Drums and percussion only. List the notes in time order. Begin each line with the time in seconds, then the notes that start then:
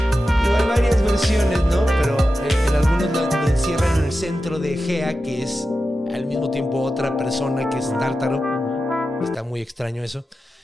0.12 cross-stick, mid tom, high agogo, shaker
0.28 kick, shaker
0.44 shaker
0.59 cross-stick, high agogo, shaker
0.76 shaker
0.92 kick, low woodblock, shaker
1.08 high agogo, shaker
1.23 clap, open hi-hat, shaker
1.40 shaker
1.55 kick, cross-stick, high agogo, shaker
1.71 shaker
1.87 shaker
2.04 cross-stick, mid tom, shaker
2.19 kick, high agogo, low woodblock, shaker
2.35 shaker
2.51 clap, open hi-hat, shaker
2.67 cross-stick, high agogo, shaker
2.83 kick, high tom, shaker
2.99 high tom, shaker
3.14 high agogo, shaker
3.31 mid tom, shaker
3.47 kick, mid tom, low woodblock, shaker
3.63 high agogo, shaker
3.78 floor tom, open hi-hat, shaker
3.95 floor tom, shaker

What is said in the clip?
Digo, hay varias versiones, ¿no? Pero eh, en algunos lo, lo encierran en el centro de Gea, que es al mismo tiempo otra persona que es Tártaro, que está muy extraño eso.